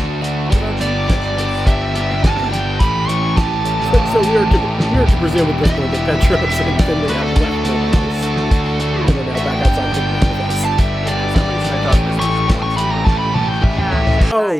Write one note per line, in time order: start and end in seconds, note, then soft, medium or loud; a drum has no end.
0.00 0.49 D2 medium
0.00 0.20 A3 medium
0.00 0.20 D4 loud
0.00 0.21 F#4 medium
0.21 0.49 A3 medium
0.21 0.49 D4 medium
0.21 0.50 F#4 medium
0.21 closed hi-hat medium
0.50 0.79 G1 medium
0.50 0.78 B3 medium
0.50 0.79 D4 medium
0.50 0.80 G4 medium
0.50 kick loud
0.50 closed hi-hat medium
0.80 1.08 G1 medium
0.80 1.06 B3 medium
0.80 1.07 D4 medium
0.80 1.07 G4 medium
0.80 1.64 D5 medium
0.80 closed hi-hat medium
1.07 1.64 G1 medium
1.07 1.36 B3 medium
1.07 1.37 D4 medium
1.07 1.38 G4 medium
1.07 kick medium
1.07 snare loud
1.07 closed hi-hat medium
1.37 1.65 B3 medium
1.37 1.65 D4 medium
1.37 1.66 G4 medium
1.37 closed hi-hat medium
1.66 2.21 G1 medium
1.66 1.94 B3 medium
1.66 1.94 D4 medium
1.66 1.96 G4 loud
1.66 2.22 E5 medium
1.66 kick loud
1.66 closed hi-hat medium
1.95 2.23 B3 medium
1.95 2.24 D4 medium
1.95 2.25 G4 medium
1.95 closed hi-hat medium
2.23 2.78 G1 medium
2.23 2.51 B3 loud
2.23 2.50 D4 loud
2.23 2.52 G4 loud
2.23 2.49 A5 medium
2.23 kick loud
2.23 snare loud
2.23 closed hi-hat medium
2.49 2.79 B3 medium
2.49 2.79 D4 medium
2.49 2.81 G4 medium
2.49 2.78 G5 medium
2.54 snare soft
2.54 closed hi-hat medium
2.79 3.08 A1 medium
2.79 3.08 E3 medium
2.79 3.07 A3 medium
2.79 3.08 C#4 loud
2.79 3.09 G4 medium
2.79 3.08 B5 medium
2.79 kick loud
2.79 closed hi-hat medium
3.08 3.36 A1 medium
3.08 3.36 E3 medium
3.08 3.36 A3 medium
3.08 3.36 C#4 medium
3.08 3.37 G4 medium
3.08 3.36 C#6 medium
3.08 closed hi-hat medium
3.36 3.92 A1 medium
3.36 3.64 E3 medium
3.36 3.64 A3 medium
3.36 3.65 C#4 medium
3.36 3.64 G4 loud
3.36 5.04 A5 medium
3.36 kick loud
3.36 snare loud
3.36 closed hi-hat medium
3.65 3.93 E3 medium
3.65 3.93 A3 medium
3.65 3.93 C#4 medium
3.65 3.94 G4 medium
3.65 closed hi-hat medium
3.80 snare soft
3.94 4.48 A1 medium
3.94 4.22 E3 medium
3.94 4.22 A3 medium
3.94 4.22 C#4 medium
3.94 4.22 G4 medium
3.94 kick medium
3.94 closed hi-hat medium
4.23 4.49 E3 medium
4.23 4.49 A3 medium
4.23 4.49 C#4 medium
4.23 4.49 G4 medium
4.23 closed hi-hat medium
4.50 5.06 A1 medium
4.50 4.77 E3 medium
4.50 4.77 A3 medium
4.50 4.78 C#4 medium
4.50 4.78 G4 loud
4.50 kick loud
4.50 snare medium
4.78 5.05 E3 medium
4.78 5.06 A3 medium
4.78 5.06 C#4 medium
4.78 5.06 G4 medium
4.78 snare medium
4.95 floor tom medium
5.06 5.36 E1 medium
5.06 5.34 E3 medium
5.06 7.07 E3 medium
5.06 5.34 B3 loud
5.06 7.07 B3 medium
5.06 7.07 D4 medium
5.06 5.35 E4 loud
5.06 5.34 G4 medium
5.06 7.07 G4 medium
5.06 kick loud
5.06 closed hi-hat medium
5.35 5.64 E1 medium
5.35 5.62 E3 medium
5.35 5.62 B3 medium
5.35 5.64 E4 medium
5.35 5.63 G4 medium
5.35 closed hi-hat medium
5.64 6.20 E1 medium
5.64 5.91 E3 medium
5.64 5.92 B3 medium
5.64 5.91 E4 loud
5.64 5.92 G4 loud
5.64 6.75 E5 medium
5.64 kick loud
5.64 snare loud
5.64 closed hi-hat medium
5.92 6.19 E3 medium
5.92 6.20 B3 medium
5.92 6.20 E4 medium
5.92 6.21 G4 medium
5.92 closed hi-hat medium
6.21 6.77 E1 medium
6.21 6.48 E3 medium
6.21 6.49 B3 medium
6.21 6.50 E4 medium
6.21 6.50 G4 loud
6.21 kick loud
6.21 closed hi-hat medium
6.50 6.77 E3 medium
6.50 6.77 B3 medium
6.50 6.78 E4 medium
6.50 6.78 G4 medium
6.50 closed hi-hat medium
6.79 7.07 E1 medium
6.79 7.06 E3 medium
6.79 7.06 B3 medium
6.79 7.06 E4 loud
6.79 7.06 G4 loud
6.79 7.08 D5 medium
6.79 kick loud
6.79 snare loud
6.79 closed hi-hat medium
7.05 7.35 D2 medium
7.05 9.61 D3 medium
7.05 9.61 A3 medium
7.05 7.36 A3 medium
7.05 7.37 D4 loud
7.05 9.61 E4 medium
7.05 7.37 F#4 loud
7.05 9.61 C#5 medium
7.05 snare soft
7.05 closed hi-hat medium
7.10 7.22 B4 medium
7.23 7.36 A4 medium
7.36 7.64 D2 medium
7.36 7.64 A3 medium
7.36 7.65 D4 loud
7.36 7.65 F#4 loud
7.36 9.04 A4 medium
7.36 kick loud
7.36 closed hi-hat medium
7.65 7.92 D2 medium
7.65 7.93 A3 medium
7.65 7.94 D4 medium
7.65 7.94 F#4 medium
7.65 closed hi-hat medium
7.93 8.48 D2 medium
7.93 8.21 A3 medium
7.93 8.23 D4 medium
7.93 8.22 F#4 loud
7.93 kick loud
7.93 snare loud
7.93 closed hi-hat medium
8.22 8.50 A3 medium
8.22 8.50 D4 medium
8.22 8.51 F#4 medium
8.22 closed hi-hat medium
8.37 snare soft
8.51 9.05 D2 medium
8.51 8.79 A3 medium
8.51 8.79 D4 medium
8.51 8.80 F#4 loud
8.51 kick loud
8.51 closed hi-hat medium
8.80 9.06 A3 medium
8.80 9.06 D4 medium
8.80 9.06 F#4 medium
8.80 closed hi-hat medium
9.07 9.62 A1 medium
9.07 9.34 A3 medium
9.07 9.34 D4 medium
9.07 9.35 F#4 loud
9.07 kick loud
9.07 snare loud
9.07 closed hi-hat medium
9.35 9.63 A3 medium
9.35 9.62 D4 medium
9.35 9.63 F#4 medium
9.35 9.50 E5 medium
9.35 closed hi-hat medium
9.51 10.61 G5 medium
9.63 9.92 G1 medium
9.63 11.91 G3 medium
9.63 9.91 B3 loud
9.63 9.91 D4 medium
9.63 11.91 D4 medium
9.63 9.93 G4 loud
9.63 11.91 A4 medium
9.63 11.91 B4 medium
9.63 kick loud
9.63 closed hi-hat medium
9.92 10.20 G1 medium
9.92 10.20 B3 medium
9.92 10.20 D4 medium
9.92 10.21 G4 medium
9.92 closed hi-hat medium
10.21 10.76 G1 medium
10.21 10.47 B3 loud
10.21 10.48 D4 medium
10.21 10.49 G4 loud
10.21 kick loud
10.21 snare loud
10.21 closed hi-hat medium
10.49 10.76 B3 medium
10.49 10.77 D4 medium
10.49 10.77 G4 medium
10.49 closed hi-hat medium
10.65 10.78 A5 medium
10.77 11.33 G1 medium
10.77 11.04 B3 medium
10.77 11.05 D4 loud
10.77 11.06 G4 loud
10.77 11.07 E5 medium
10.77 kick loud
10.77 closed hi-hat medium
11.05 11.33 B3 medium
11.05 11.34 D4 medium
11.05 11.35 G4 medium
11.05 11.34 D5 medium
11.05 closed hi-hat medium
11.34 11.90 G#1 medium
11.34 11.60 B3 loud
11.34 11.60 D4 medium
11.34 11.61 G4 loud
11.34 11.91 D5 medium
11.34 kick loud
11.34 snare loud
11.34 closed hi-hat medium
11.61 11.89 B3 medium
11.61 11.89 D4 medium
11.61 11.90 G4 loud
11.61 snare soft
11.61 closed hi-hat medium
11.89 12.17 E3 loud
11.89 12.18 A3 medium
11.89 14.17 A3 medium
11.89 12.18 C#4 medium
11.89 12.18 G4 loud
11.89 14.18 G4 medium
11.89 closed hi-hat loud
11.93 12.20 A1 loud
11.93 14.18 C#4 medium
11.93 kick loud
12.18 12.48 A1 medium
12.18 12.46 E3 medium
12.18 12.47 A3 medium
12.18 12.47 C#4 medium
12.18 12.47 G4 medium
12.18 12.48 C#6 medium
12.18 closed hi-hat medium
12.47 13.03 A1 medium
12.47 12.75 E3 medium
12.47 12.75 A3 loud
12.47 12.76 C#4 medium
12.47 12.76 G4 loud
12.47 kick loud
12.47 snare loud
12.47 closed hi-hat loud
12.63 12.76 C#6 medium
12.76 13.04 E3 medium
12.76 13.05 A3 medium
12.76 13.05 C#4 medium
12.76 13.06 G4 medium
12.76 12.91 B5 medium
12.76 closed hi-hat medium
12.91 13.04 A#5 medium
13.04 13.60 A1 medium
13.04 13.32 E3 loud
13.04 13.33 A3 loud
13.04 13.33 C#4 medium
13.04 13.33 G4 loud
13.04 13.18 A5 medium
13.04 kick loud
13.04 snare medium
13.18 13.34 B5 medium
13.33 13.60 E3 medium
13.33 13.61 A3 medium
13.33 13.61 C#4 medium
13.33 13.61 G4 loud
13.33 13.48 A5 medium
13.33 high tom medium
13.48 13.62 G5 medium
13.61 14.17 A1 medium
13.61 13.90 E3 loud
13.61 13.90 A3 loud
13.61 13.89 C#4 loud
13.61 13.91 G4 loud
13.61 13.77 E5 medium
13.61 kick loud
13.61 mid tom medium
13.77 13.91 G5 medium
13.77 mid tom medium
13.91 14.17 E3 medium
13.91 14.17 A3 medium
13.91 14.18 C#4 medium
13.91 14.18 G4 loud
13.91 14.19 E5 loud
13.91 floor tom medium
14.07 floor tom medium
14.18 14.32 A1 medium
14.18 14.32 E3 medium
14.18 14.32 A3 medium
14.18 14.32 C#4 medium
14.18 14.32 G4 loud
14.18 14.32 A4 medium
14.18 14.32 C#5 medium
14.18 14.32 G5 medium
14.18 kick loud
14.18 crash loud
14.23 14.32 E4 medium